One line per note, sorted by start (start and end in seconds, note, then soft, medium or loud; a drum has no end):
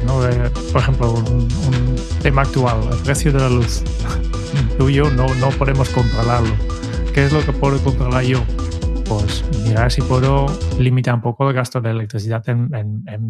0.00 10.82 E3 medium
0.00 10.82 E4 medium
0.00 10.82 B4 medium
0.00 1.25 B5 loud
0.08 0.19 E2 medium
0.08 open hi-hat loud
0.21 0.27 E2 medium
0.21 0.42 E3 medium
0.21 0.42 B3 medium
0.21 0.42 B4 medium
0.21 closed hi-hat medium
0.21 shekere medium
0.32 0.36 E2 loud
0.32 kick loud
0.32 closed hi-hat medium
0.32 shekere medium
0.45 shekere soft
0.55 0.70 E3 loud
0.55 0.60 G3 loud
0.55 0.70 B3 medium
0.55 0.70 B4 loud
0.55 open hi-hat loud
0.55 high woodblock medium
0.68 0.77 E2 loud
0.68 closed hi-hat medium
0.68 shekere medium
0.79 0.90 G2 medium
0.79 kick loud
0.79 clap loud
0.79 closed hi-hat medium
0.79 shekere medium
0.92 0.96 D2 medium
0.92 1.24 E3 medium
0.92 1.24 B3 medium
0.92 1.24 B4 medium
0.92 shekere soft
1.03 1.07 E2 medium
1.03 open hi-hat loud
1.03 high woodblock medium
1.09 closed hi-hat medium
1.16 1.28 A2 medium
1.16 closed hi-hat medium
1.16 shekere medium
1.26 1.37 E2 medium
1.26 1.41 E3 medium
1.26 1.41 B3 medium
1.26 1.41 B4 loud
1.26 5.03 D6 loud
1.26 kick loud
1.26 closed hi-hat medium
1.26 shekere medium
1.40 shekere soft
1.50 1.61 E2 medium
1.50 open hi-hat loud
1.63 1.69 E2 medium
1.63 1.75 E3 loud
1.63 1.75 B3 loud
1.63 1.75 B4 loud
1.63 closed hi-hat medium
1.63 shekere medium
1.74 1.78 E2 loud
1.74 kick loud
1.74 clap loud
1.74 closed hi-hat soft
1.74 shekere medium
1.86 1.99 E3 medium
1.86 1.99 B3 medium
1.86 1.99 B4 medium
1.86 shekere soft
1.97 2.01 G3 loud
1.97 open hi-hat loud
2.10 2.19 E2 loud
2.10 2.31 E3 medium
2.10 2.31 B3 medium
2.10 2.31 B4 medium
2.10 closed hi-hat soft
2.10 shekere medium
2.21 2.32 G2 medium
2.21 kick loud
2.21 closed hi-hat medium
2.21 shekere medium
2.33 2.37 D2 medium
2.33 shekere soft
2.44 2.49 E2 medium
2.44 2.59 E3 loud
2.44 2.59 B3 medium
2.44 2.59 B4 loud
2.44 open hi-hat loud
2.44 high woodblock medium
2.57 2.70 A2 medium
2.57 closed hi-hat soft
2.57 shekere medium
2.68 2.79 E2 medium
2.68 kick loud
2.68 clap loud
2.68 closed hi-hat medium
2.68 shekere medium
2.81 3.13 E3 medium
2.81 3.13 B3 medium
2.81 3.13 B4 medium
2.81 shekere soft
2.92 3.02 E2 medium
2.92 open hi-hat loud
2.92 high woodblock medium
2.98 closed hi-hat medium
3.04 3.11 E2 medium
3.04 closed hi-hat soft
3.04 shekere medium
3.15 3.20 E2 loud
3.15 3.30 E3 medium
3.15 3.30 B3 medium
3.15 3.30 B4 loud
3.15 kick loud
3.15 closed hi-hat medium
3.15 shekere medium
3.28 clap soft
3.28 shekere soft
3.39 3.43 G3 loud
3.39 open hi-hat loud
3.52 3.61 E2 loud
3.52 3.64 E3 loud
3.52 3.64 B3 medium
3.52 3.64 B4 loud
3.52 closed hi-hat medium
3.52 shekere medium
3.62 3.73 G2 medium
3.62 kick loud
3.62 clap loud
3.62 closed hi-hat medium
3.62 shekere medium
3.75 3.79 D2 medium
3.75 3.88 E3 medium
3.75 3.88 B3 medium
3.75 3.88 B4 medium
3.75 shekere soft
3.86 3.90 E2 medium
3.86 kick medium
3.86 open hi-hat loud
3.99 4.11 A2 medium
3.99 4.20 E3 medium
3.99 4.20 B3 medium
3.99 4.20 B4 medium
3.99 closed hi-hat soft
3.99 shekere medium
4.10 4.20 E2 medium
4.10 kick loud
4.10 closed hi-hat medium
4.10 shekere medium
4.23 shekere soft
4.33 4.44 G2 medium
4.33 4.48 E3 medium
4.33 4.48 B3 medium
4.33 4.48 B4 loud
4.33 open hi-hat loud
4.33 high woodblock medium
4.46 4.58 E3 loud
4.46 closed hi-hat soft
4.46 shekere medium
4.57 4.68 F#2 medium
4.57 kick loud
4.57 clap loud
4.57 closed hi-hat medium
4.57 shekere medium
4.70 5.02 E3 medium
4.70 5.02 B3 medium
4.70 5.02 B4 medium
4.70 shekere soft
4.81 4.88 E2 loud
4.81 open hi-hat loud
4.81 high woodblock medium
4.87 closed hi-hat medium
4.93 4.99 D2 medium
4.93 kick medium
4.93 closed hi-hat medium
4.93 shekere medium
5.04 5.15 G2 medium
5.04 5.19 E3 medium
5.04 5.19 B3 medium
5.04 5.13 E4 medium
5.04 5.19 B4 loud
5.04 8.81 B5 loud
5.04 kick loud
5.04 closed hi-hat medium
5.04 high conga medium
5.04 shekere medium
5.17 5.21 D2 medium
5.17 5.24 E4 medium
5.17 shekere soft
5.28 5.32 E2 medium
5.28 5.48 A4 medium
5.28 open hi-hat loud
5.41 5.53 A2 medium
5.41 5.53 E3 loud
5.41 5.53 B3 medium
5.41 5.53 B4 loud
5.41 closed hi-hat medium
5.41 high conga medium
5.41 shekere medium
5.51 5.62 E2 medium
5.51 kick loud
5.51 clap loud
5.51 closed hi-hat medium
5.51 shekere medium
5.65 5.77 E3 medium
5.65 5.77 B3 medium
5.65 5.77 B4 medium
5.65 shekere soft
5.75 5.86 E2 medium
5.75 open hi-hat loud
5.75 high conga medium
5.88 5.94 E2 medium
5.88 6.09 E3 medium
5.88 6.09 B3 medium
5.88 6.54 B4 loud
5.88 6.09 B4 medium
5.88 closed hi-hat soft
5.88 shekere medium
5.99 6.03 E2 loud
5.99 kick loud
5.99 closed hi-hat medium
5.99 shekere medium
6.12 high conga medium
6.12 shekere soft
6.22 6.37 E3 loud
6.22 6.27 G3 loud
6.22 6.37 B3 medium
6.22 6.37 B4 loud
6.22 open hi-hat loud
6.22 high woodblock medium
6.35 6.44 E2 loud
6.35 closed hi-hat soft
6.35 shekere medium
6.45 6.57 G2 medium
6.45 kick loud
6.45 clap loud
6.45 closed hi-hat medium
6.45 high conga medium
6.45 shekere medium
6.59 6.63 D2 medium
6.59 6.91 E3 medium
6.59 6.91 B3 medium
6.59 6.91 B4 medium
6.59 shekere soft
6.70 6.74 E2 medium
6.70 open hi-hat loud
6.70 high woodblock medium
6.76 closed hi-hat medium
6.83 6.95 A2 medium
6.83 closed hi-hat medium
6.83 high conga medium
6.83 shekere medium
6.93 7.04 E2 medium
6.93 7.08 E3 medium
6.93 7.08 B3 medium
6.93 7.08 B4 loud
6.93 kick loud
6.93 closed hi-hat medium
6.93 shekere medium
7.06 clap soft
7.06 shekere soft
7.17 7.28 E2 medium
7.17 7.54 A4 loud
7.17 open hi-hat loud
7.17 high conga medium
7.30 7.36 E2 medium
7.30 7.42 E3 loud
7.30 7.42 B3 loud
7.30 7.42 B4 loud
7.30 closed hi-hat medium
7.30 shekere medium
7.41 7.45 E2 loud
7.41 kick loud
7.41 clap loud
7.41 closed hi-hat medium
7.41 shekere medium
7.54 7.66 E3 medium
7.54 7.66 B3 medium
7.54 7.66 B4 medium
7.54 high conga medium
7.54 shekere soft
7.64 7.68 G3 loud
7.64 open hi-hat loud
7.77 7.86 E2 loud
7.77 7.98 E3 medium
7.77 7.98 B3 medium
7.77 7.98 B4 medium
7.77 closed hi-hat medium
7.77 shekere medium
7.88 7.99 G2 medium
7.88 kick loud
7.88 closed hi-hat medium
7.88 high conga medium
7.88 shekere medium
8.01 8.04 D2 medium
8.01 shekere soft
8.11 8.16 E2 medium
8.11 8.26 E3 loud
8.11 8.26 B3 medium
8.11 8.26 B4 loud
8.11 open hi-hat loud
8.11 high woodblock medium
8.24 8.37 A2 medium
8.24 closed hi-hat medium
8.24 high conga medium
8.24 shekere medium
8.35 8.46 E2 medium
8.35 kick loud
8.35 clap loud
8.35 closed hi-hat medium
8.35 shekere medium
8.48 8.80 E3 medium
8.48 8.80 B3 medium
8.48 8.80 B4 medium
8.48 shekere soft
8.59 8.69 E2 medium
8.59 open hi-hat loud
8.59 high conga medium
8.59 high woodblock medium
8.65 closed hi-hat medium
8.71 8.77 E2 medium
8.71 closed hi-hat medium
8.71 shekere medium
8.82 8.87 E2 loud
8.82 8.97 E3 medium
8.82 8.97 B3 medium
8.82 8.97 B4 loud
8.82 10.82 E5 loud
8.82 kick loud
8.82 closed hi-hat medium
8.82 shekere medium
8.95 high conga medium
8.95 shekere soft
9.06 9.10 G3 loud
9.06 open hi-hat loud
9.19 9.28 E2 loud
9.19 9.31 E3 loud
9.19 9.31 B3 medium
9.19 9.31 B4 loud
9.19 closed hi-hat medium
9.19 shekere medium
9.29 9.40 G2 medium
9.29 kick loud
9.29 clap loud
9.29 closed hi-hat medium
9.29 high conga medium
9.29 shekere medium
9.43 9.46 D2 medium
9.43 9.55 E3 medium
9.43 9.55 B3 medium
9.43 9.55 B4 medium
9.43 shekere soft
9.53 9.57 E2 medium
9.53 open hi-hat loud
9.66 9.78 A2 medium
9.66 9.87 E3 medium
9.66 9.87 B3 medium
9.66 9.87 B4 medium
9.66 closed hi-hat medium
9.66 high conga medium
9.66 shekere medium
9.77 9.88 E2 medium
9.77 kick loud
9.77 closed hi-hat medium
9.77 shekere medium
9.90 shekere soft
10.00 10.11 E2 medium
10.00 10.15 E3 medium
10.00 10.15 B3 medium
10.00 10.15 B4 loud
10.00 open hi-hat loud
10.00 high conga medium
10.00 high woodblock medium
10.13 10.19 E2 medium
10.13 closed hi-hat medium
10.13 shekere medium
10.24 10.28 E2 loud
10.24 kick loud
10.24 clap loud
10.24 closed hi-hat medium
10.24 shekere medium
10.37 10.69 E3 medium
10.37 10.69 B3 medium
10.37 10.69 B4 loud
10.37 high conga medium
10.37 shekere soft
10.48 10.52 G3 loud
10.48 open hi-hat loud
10.48 high woodblock medium
10.54 closed hi-hat medium
10.61 10.69 E2 loud
10.61 closed hi-hat medium
10.61 shekere medium
10.71 10.82 G2 medium
10.71 10.82 E3 loud
10.71 10.82 B3 medium
10.71 10.82 B4 loud
10.71 kick loud
10.71 closed hi-hat medium
10.71 high conga medium
10.71 shekere medium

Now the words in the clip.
¿no? Por ejemplo, un, un, tema actual, el precio de la luz. Tú y yo no, no podemos controlarlo. ¿Qué es lo que puedo controlar yo? Pues mirar si puedo limitar un poco el gasto de electricidad en,